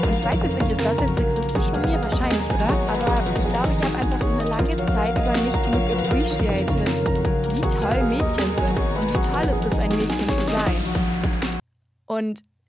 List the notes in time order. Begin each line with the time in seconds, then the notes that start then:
Already playing: C#3 F#3 G#3 A#3 D#4 G#4 A#4 C#5 F5 A#5
0.03 A#1 F3 F4 A#4, kick, closed hi-hat
0.13 closed hi-hat
0.22 D#3 D#4 C#5, closed hi-hat
0.32 A#1, kick, closed hi-hat
0.41 F2 A#4
0.51 closed hi-hat
0.60 F2 C#3 C#4 F5, kick, closed hi-hat
0.70 closed hi-hat
0.79 F3 F4 A#4, finger snap, snare, closed hi-hat
0.89 closed hi-hat
0.98 F2 A#5, kick, closed hi-hat
1.08 F#3 F#4, closed hi-hat
1.17 A#1 G#3 G#4 A#4, kick, closed hi-hat
1.36 A#3 A#4, closed hi-hat
1.43 closed hi-hat
1.49 closed hi-hat
1.55 G#1 B2 D#3 F#3 G#3 D#4 F#4 G#4, kick, closed hi-hat
1.65 closed hi-hat
1.74 D#2 G#3 G#4 B4 F5, closed hi-hat
1.84 G#1, kick, closed hi-hat
1.93 G#4
2.03 B1, closed hi-hat
2.12 D#2 A#3 A#4 D#5, kick, closed hi-hat
2.22 closed hi-hat
2.31 G#3 G#4, finger snap, snare, closed hi-hat
2.41 closed hi-hat
2.50 G#1 G#5, kick, closed hi-hat
2.60 F#3 F#4, closed hi-hat
2.69 G#1 F#3 F#4 G#4 C#5, kick, closed hi-hat
2.88 G#3 G#4 B4, closed hi-hat
2.94 closed hi-hat
3.01 closed hi-hat
3.07 G#1 F#3 F#4 G#4, kick, closed hi-hat
3.17 closed hi-hat
3.26 F3 F4 B4, closed hi-hat
3.36 G#1, kick, closed hi-hat
3.45 G#1 G#4
3.55 closed hi-hat
3.64 G#1 D#3 D#4 D#5, kick, open hi-hat
3.74 closed hi-hat
3.83 F#3 F#4 G#4, finger snap, snare, closed hi-hat
3.93 B1, closed hi-hat
4.02 G#1 G#5, kick, closed hi-hat
4.12 G#3 G#4, closed hi-hat
4.21 G#1 G#4 C#5, kick, closed hi-hat
4.40 D#5, closed hi-hat
4.46 closed hi-hat
4.53 closed hi-hat
4.59 A#1 C#3 F3 A#3 F4 A#4 F5, kick, closed hi-hat
4.65 closed hi-hat
4.72 closed hi-hat
4.78 F#3 F#4 C#5 F5, closed hi-hat
4.87 A#1, kick, closed hi-hat
4.97 A#4
5.06 closed hi-hat
5.16 A#1 G#3 G#4 D#5 F5, kick, closed hi-hat
5.25 closed hi-hat
5.34 F#3 F#4 A#4, finger snap, snare, closed hi-hat
5.45 closed hi-hat
5.54 A#1 A#5, kick, closed hi-hat
5.63 F3 F4, closed hi-hat
5.73 A#1 F3 F4 A#4 C#5, kick, closed hi-hat
5.92 F#3 F#4 B4, closed hi-hat
5.98 F3, closed hi-hat
6.05 closed hi-hat
6.11 A#1 F3 F4 A#4, kick, closed hi-hat
6.20 closed hi-hat
6.30 D#3 D#4 C#5, closed hi-hat
6.39 A#1, kick, closed hi-hat
6.49 F2 A#4
6.58 closed hi-hat
6.68 F2 C#3 C#4 F5, kick, closed hi-hat
6.77 closed hi-hat
6.86 F3 F4 A#4, finger snap, snare, closed hi-hat
6.96 closed hi-hat
7.06 F2 A#5, kick, closed hi-hat
7.15 F#3 F#4, closed hi-hat
7.24 A#1 G#3 G#4 A#4, kick, closed hi-hat
7.43 A#3 A#4, closed hi-hat
7.50 closed hi-hat
7.56 closed hi-hat
7.62 G#1 B2 D#3 F#3 G#3 D#4 F#4 G#4, kick, closed hi-hat
7.72 closed hi-hat
7.81 D#2 G#3 G#4 B4 F5, closed hi-hat
7.91 G#1, kick, closed hi-hat
8.01 G#4
8.10 B1, closed hi-hat
8.20 D#2 A#3 A#4 D#5, kick, closed hi-hat
8.29 closed hi-hat
8.38 G#3 G#4, finger snap, snare, closed hi-hat
8.48 closed hi-hat
8.58 G#1 G#5, kick, closed hi-hat
8.67 F#3 F#4, closed hi-hat
8.76 G#1 F#3 F#4 G#4 C#5, kick, closed hi-hat
8.96 G#3 G#4 B4, closed hi-hat
9.02 closed hi-hat
9.08 closed hi-hat
9.14 G#1 F#3 F#4 G#4, kick, closed hi-hat
9.24 closed hi-hat
9.33 F3 F4 B4, closed hi-hat
9.43 G#1, kick, closed hi-hat
9.53 G#1 G#4
9.62 closed hi-hat
9.71 G#1 D#3 D#4 D#5, kick, open hi-hat
9.81 closed hi-hat
9.90 F#3 F#4 G#4, snare, closed hi-hat
10.00 snare, closed hi-hat
10.09 B1 G#5, snare, closed hi-hat
10.19 G#3 G#4, snare, closed hi-hat
10.28 G#1 G#4 C#5, kick, snare, closed hi-hat
10.38 snare
10.48 D#5, snare, closed hi-hat
10.54 snare, closed hi-hat
10.60 closed hi-hat
10.66 A#1 F3 F4, kick, closed hi-hat, downlifter
10.73 closed hi-hat
10.76 closed hi-hat
10.79 closed hi-hat
10.85 F#3 F#4, closed hi-hat
10.95 A#1, kick, closed hi-hat
11.14 closed hi-hat
11.24 A#1 G#3 G#4, kick, closed hi-hat
11.33 closed hi-hat
11.42 F#3 F#4, finger snap, snare, closed hi-hat
11.52 closed hi-hat